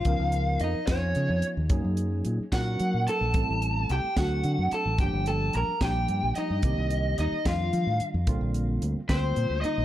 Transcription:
<<
  \new Staff \with { instrumentName = "Lead electric guitar" } { \time 6/8 \key bes \major \tempo 4. = 73 f''4 ees''8 des''4 r8 | r4. ges''4 a''8~ | a''4 g''8 fis''4 a''8 | g''8 a''8 bes''8 g''4 ees''8~ |
ees''4 ees''8 f''4 r8 | r4. c''4 ees''8 | }
  \new Staff \with { instrumentName = "Hollow-body jazz guitar" } { \time 6/8 \key bes \major f'4 ees'8 des'4 r8 | r4. ges'4 a'8~ | a'4 g'8 fis'4 a'8 | g'8 a'8 bes'8 g'4 ees'8~ |
ees'4 ees'8 f'4 r8 | r4. c'4 ees'8 | }
  \new Staff \with { instrumentName = "Tine electric piano" } { \time 6/8 \key bes \major <f ces' des' ees' bes'>4. <f ces' des' ees' f'>4. | <ges bes des' ees' aes'>4. <ges bes des' ees' bes'>4. | <g a c' e' a'>4. <fis a c' d' a'>4. | <f g bes d' g'>4. <f g bes d' g'>4. |
<ees g bes c' g'>4. <ees g a d' f'>4. | <d g bes c' f'>4. <d g bes c' f'>4. | }
  \new Staff \with { instrumentName = "Fingered electric bass" } { \clef bass \time 6/8 \key bes \major des,16 des,8. f,16 r16 f,8 des16 f,16 r16 ees,16 | ges,16 ges,8. bes,16 r16 bes,8 ges16 bes,16 r16 bes,,16 | a,,16 a,,8. c,16 r16 d,8 d16 fis,16 r16 a,,16 | g,,16 g,,8. bes,,16 r16 bes,,8 g,16 bes,,16 r16 g,16 |
c,16 c,8. ees,16 r16 f,8 f16 a,16 r16 f,16 | bes,,16 bes,,8. d,16 r16 d,8 bes,16 d,16 r16 bes,,16 | }
  \new DrumStaff \with { instrumentName = "Drums" } \drummode { \time 6/8 <hh bd>8 hh8 hh8 <hh bd sn>8 hh8 hh8 | <hh bd>8 hh8 hh8 <hh bd sn>8 hh8 hh8 | <hh bd>8 hh8 hh8 <hh bd sn>8 hh8 hh8 | <hh bd>8 hh8 hh8 <hh bd sn>8 hh8 hh8 |
<hh bd>8 hh8 hh8 <hh bd sn>8 hh8 hh8 | <hh bd>8 hh8 hh8 <hh bd sn>8 hh8 hh8 | }
>>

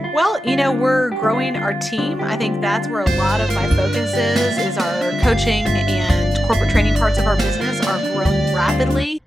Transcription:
<<
  \new Staff \with { instrumentName = "Lead electric guitar" } { \time 7/4 \key c \mixolydian \tempo 4 = 139 r1. r4 | c''4 bes'4 d''4 e''8 f''8 d''8 e''8 f''4 e''4 | d''4 e''4 d''4 c''8 bes'8 d''2 r4 | }
  \new Staff \with { instrumentName = "Clean electric guitar" } { \time 7/4 \key c \mixolydian f'4 f'8 d'4 g'8 f'8 f'4 d'8 g'4 f'8 d'8 | f'4 f'8 d'4 g'8 f'8 f'4 d'8 g'4 f'8 d'8 | f'4 f'8 d'4 g'8 f'8 f'4 d'8 g'4 f'8 d'8 | }
  \new Staff \with { instrumentName = "Tine electric piano" } { \time 7/4 \key c \mixolydian r4 <d g c' f'>4~ <d g c' f'>16 r8 <d g c' f'>8 r16 <d g c' f'>8. r16 <d g c' f'>16 r16 <d g c' e'>16 r16 <d g c' f'>4 r8 | <d g c' f'>8. r8 <d g c' f'>8. r8 <d g c' e'>8. r16 <d g c' f'>8. r8 <d g c' f'>8. r8 <d g c' f'>8. r16 | <d g c' d'>8. r8 <d g c' e'>8. r8 <d g c' g'>8. r16 <d g c' f'>8. r8 <d g c' f'>8. r8 <d g c' f'>8. r16 | }
  \new Staff \with { instrumentName = "Upright bass" } { \clef bass \time 7/4 \key c \mixolydian r1. r4 | g,,4. g,2 r4. g,,4 g,,4 | g,,4 g,,8 g,,2 r4. d,2 | }
  \new DrumStaff \with { instrumentName = "Drums" } \drummode { \time 7/4 r4 r4 r4 r4 r4 r4 r4 | <cymc bd>8 <hh sn>8 hh8 <hh bd>8 hh8 hh8 <hh sn>8 <hh sn>8 <hh sn>8 hh8 <hh bd>8 hh8 hh8 hh8 | <hh bd>8 hh8 hh8 <hh bd>8 hh8 hh8 <hh sn>8 hh8 <hh sn>8 hh8 <hh bd>8 hh8 hh8 hh8 | }
>>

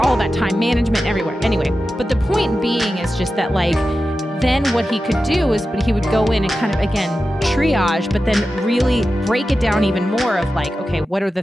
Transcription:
<<
  \new Staff \with { instrumentName = "FM electric piano" } { \time 4/4 \key f \dorian \tempo 4 = 65 << { c''16 r2. r8. | r2 r8 c'''8 g''8 ees''8 | r1 | } \\ { <f ees' g' aes' bes'>4 r8 <f ees' g' aes' bes'>8 r8 <f ees' g' aes' bes'>4 r8 | <ees ees' g' d''>4 r8 <ees ees' g' f''>8 r8 <ees ees' ges' g' d''>4 r8 | <g d' f' b'>4 r8 <g d' f' b'>8 r8 <g d' f' d''>4 r8 | } >> }
  \new Staff \with { instrumentName = "Analog synth pad" } { \time 4/4 \key f \dorian << { <f aes ees' bes'>1 | d''2 ees'2 | <f' b'>1 | } \\ { g''1 | <ees bes>1 | <g d'>1 | } >> }
  \new Staff \with { instrumentName = "Fingered electric bass" } { \clef bass \time 4/4 \key f \dorian f,,8 r16 aes,,8 r16 bes,,16 f,16 r16 c,8 r8 bes,,16 r16 d,16 | ees,8 r16 f,8 r16 g,16 ees16 r16 bes,,8 r8 aes,,16 r16 ges,,16 | g,,8 r16 b,,8 r16 c,16 g,16 r16 d,8 r8 c,16 r16 ges,,16 | }
  \new DrumStaff \with { instrumentName = "Drums" } \drummode { \time 4/4 <hh bd>8 hh16 bd16 <hc hh>16 ss16 <hh bd>16 <hh bd>16 hh16 bd16 hh8 <hc hh>16 ss16 hh8 | <hh bd>8 hh16 bd16 <hc hh>16 ss16 <hh bd>16 <hh bd>16 hh16 bd16 hh16 bd16 <hc hh>16 <bd ss>16 hho8 | <hh bd>8 hh16 bd16 <hc hh>16 ss16 <hh bd>16 <hh bd>16 hh16 bd16 hh8 <hc hh>16 ss16 hh8 | }
>>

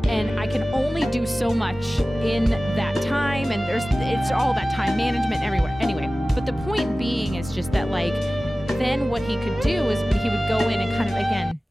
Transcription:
<<
  \new Staff \with { instrumentName = "Violin" } { \time 4/4 \key g \minor \tempo 4 = 63 d''4 c''8 bes'8 d''8 d''4 f''8 | g''2. r4 | d''4 c''8 bes'8 d''8 f''4 g''8 | }
  \new Staff \with { instrumentName = "Felt piano" } { \time 4/4 \key g \minor << { f''16 r2. r8. | r1 | r1 | } \\ { <bes g' a' d''>4 <bes g' bes' f''>4 <bes g' a' c''>4 <bes g' a' c''>4 | <c' ees' g' ees''>4 <c' ees' g' ees''>4 <c' ees' g' f''>4 <c' ees' g' ees''>4 | <bes g' a' d''>4 <bes g' bes' d''>4 <bes g' a' d''>4 <bes g' a' d''>4 | } >> }
  \new Staff \with { instrumentName = "Felt piano" } { \clef bass \time 4/4 \key g \minor g,4. r2 r8 | c4. r2 r8 | g,4. r2 r8 | }
  \new Staff \with { instrumentName = "Ambient pad" } { \time 4/4 \key g \minor << { g'2 f'2 | g'2 a'2 | g'1 | } \\ { <d g bes>1 | <ees g c'>1 | <d g bes>1 | } >> }
  \new Staff \with { instrumentName = "Fingered electric bass" } { \clef bass \time 4/4 \key g \minor g,,8. g,,8. g,,8 g,,2 | c,8. c,8. c,2 f,,8 | g,,8. g,,8. g,,8 g,,2 | }
  \new DrumStaff \with { instrumentName = "Drums" } \drummode { \time 4/4 <cymc bd>8 hh8 <hh ss>8 hh8 <hh bd>8 <hh bd>8 <hh ss>8 hh8 | <hh bd>8 hh8 <hh ss>8 hh16 bd16 hh8 <hh bd>8 <hh ss>8 hh8 | <hh bd>8 hh8 <hh ss>8 hh8 <hh bd>8 <hh bd>8 <hh ss>8 hh8 | }
>>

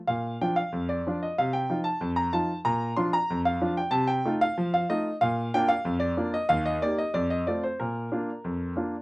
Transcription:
<<
  \new Staff \with { instrumentName = "Grand piano" } { \time 2/4 \key bes \major \tempo 4 = 93 f''8 g''16 f''8 d''8 ees''16 | f''16 g''8 a''8 bes''16 a''8 | bes''8 c'''16 bes''8 f''8 g''16 | a''16 g''8 f''8 f''16 ees''8 |
f''8 g''16 f''8 d''8 ees''16 | f''16 ees''16 d''16 ees''16 d''16 ees''16 d''16 c''16 | bes'2 | }
  \new Staff \with { instrumentName = "Grand piano" } { \time 2/4 \key bes \major bes,8 <f d' f'>8 f,8 <f d' f'>8 | c8 <f ees' f'>8 f,8 <f ees' f'>8 | bes,8 <f d' f'>8 f,8 <f d' f'>8 | c8 <a ees' f'>8 f8 <a ees' f'>8 |
bes,8 <bes d' f'>8 f,8 <bes d' f'>8 | ees,8 <bes ees' g'>8 f,8 <a c' f'>8 | bes,8 <bes d' f'>8 f,8 <bes d' f'>8 | }
>>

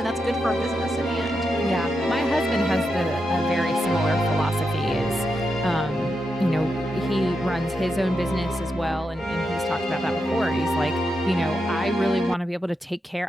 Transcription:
<<
  \new Staff \with { instrumentName = "Violin section" } { \time 3/4 \key f \minor \tempo 4 = 58 g''4 f''4 e''4 | aes''4 g''4 f''4 | c''2~ c''8 r8 | f''4 bes''4 aes''4 | }
  \new Staff \with { instrumentName = "Cello section" } { \time 3/4 \key f \minor g'4 bes'8 aes'8 g'8 bes'8 | aes'8 f'8 bes'8 aes'8 g'8 f'8 | aes'2~ aes'8 r8 | bes'8 aes'8 g'8 f'4. | }
  \new Staff \with { instrumentName = "Violin section" } { \time 3/4 \key f \minor << { c''4 bes'2 | c''2 bes'4 | aes'4 bes'4 c''4 | c''4 bes'2 | } \\ { bes16 cis'16 e'16 g'16 e'16 cis'16 bes16 cis'16 e'16 g'16 e'16 cis'16 | f'2 f'4 | f'2 e'8. r16 | aes'4 g'4 f'4 | } >> }
  \new Staff \with { instrumentName = "Viola section" } { \time 3/4 \key f \minor << { cis'2. | c'2 des'4 | c'2 c'4 | c'2. | } \\ { bes2. | aes2 aes4 | aes2 g4 | aes8 g8 f4 aes8 bes8 | } >> }
  \new Staff \with { instrumentName = "Double bass section" } { \clef bass \time 3/4 \key f \minor e,2. | f,4 aes,,4 bes,,4 | c,2 c,4 | f,2. | }
>>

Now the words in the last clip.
And that's good for our business in the end. Yeah. My husband has the a very similar philosophy is um you know, he runs his own business as well and and he's talked about that before. He's like, you know, I really want to be able to take care.